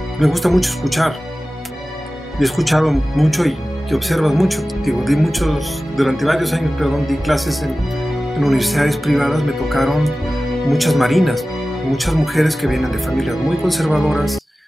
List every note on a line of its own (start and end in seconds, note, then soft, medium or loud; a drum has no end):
0.00 0.44 B1 soft
0.00 0.51 F#3 medium
0.00 2.91 B3 medium
0.00 0.21 D4 soft
0.00 0.32 F#4 medium
0.00 2.91 F#4 soft
0.00 2.91 B4 soft
0.00 0.20 D5 soft
0.00 2.91 F#5 medium
0.00 0.21 B5 soft
0.00 impact medium
0.20 0.52 B3 soft
0.20 0.51 B4 soft
0.20 0.51 F#5 soft
0.49 1.05 B1 medium
0.49 1.71 B2 medium
0.49 1.70 B3 medium
0.49 0.79 D4 soft
0.49 0.79 D5 soft
0.49 0.79 B5 soft
0.49 taiko medium
0.81 1.12 B3 soft
0.81 1.12 B4 soft
0.81 1.12 F#5 soft
1.11 1.66 B1 soft
1.11 1.43 D4 soft
1.11 1.42 D5 soft
1.11 1.42 B5 soft
1.41 1.73 B3 soft
1.41 1.73 B4 soft
1.41 1.73 F#5 soft
1.72 2.27 B1 medium
1.72 2.34 C#3 soft
1.72 2.34 C#4 medium
1.72 2.01 D5 soft
1.72 2.02 D5 soft
1.72 2.01 B5 soft
2.02 2.34 B3 soft
2.02 2.34 B4 soft
2.02 2.33 F#5 soft
2.33 2.88 B1 soft
2.33 2.64 D3 soft
2.33 2.64 D4 soft
2.33 2.65 D4 medium
2.33 2.64 D5 soft
2.33 2.64 B5 soft
2.33 taiko medium
2.64 2.94 B3 soft
2.64 2.95 B4 soft
2.64 2.95 F#5 soft
2.94 3.49 C#2 medium
2.94 3.51 C#3 medium
2.94 3.23 E3 soft
2.94 3.51 C#4 medium
2.94 7.80 C#4 medium
2.94 7.80 E4 medium
2.94 7.80 G#4 medium
2.94 3.23 C#5 soft
2.94 7.80 C#5 medium
2.94 3.23 G#5 soft
2.94 taiko medium
3.24 3.55 G#3 soft
3.24 3.56 G#4 soft
3.24 3.56 E5 soft
3.55 4.09 C#2 medium
3.55 3.86 E3 soft
3.55 4.01 G#3 medium
3.55 4.01 G#4 medium
3.55 3.86 C#5 soft
3.55 3.86 G#5 soft
3.85 4.16 G#3 soft
3.85 4.17 G#4 soft
3.85 4.16 E5 soft
4.02 4.16 F#3 medium
4.02 4.17 F#4 medium
4.15 4.70 C#2 medium
4.15 4.44 E3 soft
4.15 5.35 G#3 medium
4.15 5.37 G#4 medium
4.15 4.45 C#5 soft
4.15 4.45 G#5 soft
4.46 4.77 G#3 soft
4.46 4.77 G#4 soft
4.46 4.77 E5 soft
4.75 5.30 C#2 medium
4.75 5.07 E3 soft
4.75 5.07 C#5 soft
4.75 5.06 G#5 soft
4.75 taiko medium
5.05 5.37 G#3 soft
5.05 5.38 G#4 soft
5.05 5.36 E5 soft
5.37 5.91 C#2 medium
5.37 5.65 E3 soft
5.37 5.97 E3 medium
5.37 5.96 E4 medium
5.37 5.66 C#5 soft
5.37 5.65 G#5 soft
5.37 taiko medium
5.66 5.97 G#3 soft
5.66 5.98 G#4 soft
5.66 5.97 E5 soft
5.96 6.51 C#2 medium
5.96 6.42 E3 medium
5.96 6.28 E3 soft
5.96 6.42 E4 medium
5.96 6.29 C#5 soft
5.96 6.27 G#5 medium
6.28 6.58 G#3 soft
6.28 6.59 G#4 soft
6.28 6.58 E5 soft
6.44 6.59 B2 medium
6.44 6.59 B3 medium
6.58 7.12 C#2 medium
6.58 7.19 C#3 medium
6.58 6.86 E3 soft
6.58 7.19 C#4 medium
6.58 6.87 C#5 medium
6.58 6.87 G#5 medium
6.88 7.19 G#3 soft
6.88 7.20 G#4 soft
6.88 7.19 E5 medium
7.18 7.73 C#2 medium
7.18 7.80 E3 medium
7.18 7.50 E3 soft
7.18 7.79 E4 medium
7.18 7.50 C#5 medium
7.18 7.50 G#5 medium
7.18 taiko medium
7.48 7.79 G#3 soft
7.48 7.80 G#4 soft
7.48 7.79 E5 soft
7.79 8.33 B1 medium
7.79 8.67 B2 medium
7.79 8.39 F#3 medium
7.79 8.08 D4 medium
7.79 12.67 D4 medium
7.79 12.67 F#4 medium
7.79 8.39 F#4 medium
7.79 12.67 B4 medium
7.79 8.08 D5 medium
7.79 8.08 B5 medium
7.79 taiko medium
8.10 8.40 B3 medium
8.10 8.41 B4 medium
8.10 8.41 F#5 medium
8.40 8.94 B1 medium
8.40 8.86 G#3 medium
8.40 8.71 D4 medium
8.40 8.86 G#4 medium
8.40 8.71 D5 soft
8.40 8.71 B5 medium
8.70 9.01 B3 soft
8.70 9.01 B4 medium
8.70 9.02 F#5 medium
8.87 9.02 A3 medium
8.87 9.02 A4 medium
9.01 9.55 B1 medium
9.01 10.20 B3 medium
9.01 9.29 D4 medium
9.01 10.03 B4 medium
9.01 9.29 D5 medium
9.01 9.30 B5 medium
9.31 9.61 B3 soft
9.31 9.62 B4 medium
9.31 9.62 F#5 medium
9.61 10.15 B1 medium
9.61 9.92 D4 medium
9.61 9.92 D5 medium
9.61 9.93 B5 medium
9.61 taiko medium
9.91 10.22 B3 medium
9.91 10.22 B4 medium
9.91 10.22 F#5 medium
10.20 10.76 B1 medium
10.20 11.42 B3 medium
10.20 10.51 D4 medium
10.20 11.41 B4 loud
10.20 10.51 D5 medium
10.20 10.51 B5 medium
10.20 taiko medium
10.52 10.83 B3 medium
10.52 10.83 B4 medium
10.52 10.84 F#5 medium
10.83 11.37 B1 medium
10.83 11.14 D4 medium
10.83 11.14 D5 medium
10.83 11.14 B5 medium
11.13 11.44 B3 soft
11.13 11.44 B4 medium
11.13 11.45 F#5 medium
11.42 11.98 B1 medium
11.42 12.05 F#3 medium
11.42 11.72 D4 medium
11.42 12.04 F#4 medium
11.42 11.73 D5 medium
11.42 11.73 B5 medium
11.74 12.05 B3 soft
11.74 12.06 B4 medium
11.74 12.05 F#5 soft
12.05 12.60 B1 medium
12.05 12.36 D4 medium
12.05 12.36 D5 medium
12.05 12.36 B5 medium
12.05 taiko medium
12.35 12.65 D3 medium
12.35 12.66 B3 medium
12.35 12.64 D4 medium
12.35 12.67 B4 medium
12.35 12.66 F#5 medium
12.65 13.21 C#2 medium
12.65 12.95 E3 medium
12.65 13.89 E3 medium
12.65 14.39 C#4 medium
12.65 13.88 E4 medium
12.65 14.39 E4 medium
12.65 14.39 G#4 medium
12.65 14.39 C#5 medium
12.65 12.96 C#5 medium
12.65 12.94 G#5 medium
12.65 taiko medium
12.96 13.27 G#3 soft
12.96 13.28 G#4 soft
12.96 13.28 E5 medium
13.27 13.82 C#2 medium
13.27 13.58 E3 medium
13.27 13.58 C#5 medium
13.27 13.58 G#5 medium
13.58 13.89 G#3 soft
13.58 13.89 G#4 soft
13.58 13.89 E5 medium
13.88 14.39 C#2 medium
13.88 14.17 E3 medium
13.88 14.39 G#3 medium
13.88 14.39 G#4 medium
13.88 14.18 C#5 medium
13.88 14.17 G#5 medium
14.18 14.39 G#3 soft
14.18 14.39 G#4 soft
14.18 14.39 E5 soft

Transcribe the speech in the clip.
me gusta mucho escuchar. He escuchado mucho y, observas mucho. Digo, di muchos, durante varios años, perdón, di clases en, en universidades privadas, me tocaron muchas marinas, muchas mujeres que vienen de familias muy conservadoras,